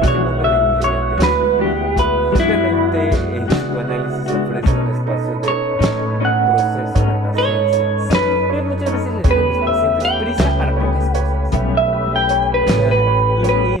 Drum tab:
HH |x-xx-xx-xx-x|x-xx-xx-xx-x|x-xx-xx-xx-x|
SD |---o--o-oo--|---o-----o--|---o-----o--|
BD |o----oo-o---|o-----o-----|o-----o-----|